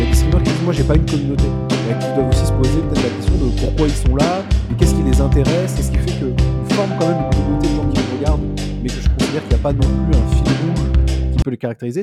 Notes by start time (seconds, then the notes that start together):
Already playing: C2 C3 G3 E4 D5
0.13 kick, closed hi-hat
0.32 A#1, kick
0.45 snare, closed hi-hat
0.76 C2, closed hi-hat
0.95 kick
1.08 closed hi-hat
1.36 C3 G3 E4, kick, closed hi-hat
1.40 D5
1.70 snare, closed hi-hat
1.90 E5 G5
2.01 C5 E5, closed hi-hat
2.19 F1 D5
2.28 G2 G3, kick, closed hi-hat
2.33 G1 A#4
2.37 D5
2.64 closed hi-hat
2.83 F1
2.95 snare, closed hi-hat
3.26 G1, kick, open hi-hat
3.57 closed hi-hat
3.77 snare
3.89 closed hi-hat
4.06 kick
4.20 snare, closed hi-hat
4.51 kick, closed hi-hat
4.70 A#1
4.79 C2 C3 G3, kick, closed hi-hat
4.84 E4 D5
5.13 kick, closed hi-hat
5.32 A#1, kick
5.45 snare, closed hi-hat
5.76 C2, closed hi-hat
5.94 kick
6.07 closed hi-hat
6.36 C3 G3 E4, kick, closed hi-hat
6.40 D5
6.70 snare, closed hi-hat
6.90 E5 G5
7.01 C5 E5, closed hi-hat
7.19 F1 D5
7.29 G1 G2 G3, kick, closed hi-hat
7.34 A#4 D5
7.64 closed hi-hat
7.82 F1
7.95 snare, closed hi-hat
8.26 G1, kick, closed hi-hat
8.57 closed hi-hat
8.88 closed hi-hat
9.06 kick
9.19 snare, closed hi-hat
9.51 kick, closed hi-hat
9.70 A#1
9.79 C2 C3 G3, kick, closed hi-hat
9.85 E4 D5
10.13 kick, closed hi-hat
10.32 A#1, kick
10.45 snare, closed hi-hat
10.76 C2, closed hi-hat
10.94 kick
11.08 closed hi-hat
11.36 C3 G3 E4, kick, closed hi-hat